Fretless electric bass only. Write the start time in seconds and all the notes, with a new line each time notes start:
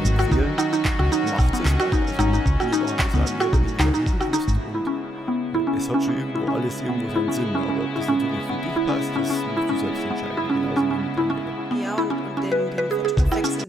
0.05 G#1
0.31 C#2
0.99 C#2
1.39 B1
1.65 C#2
2.19 G#1
2.46 C#2
3.14 C#2
3.53 B1
3.79 C#2
4.48 G#1
13.17 C#2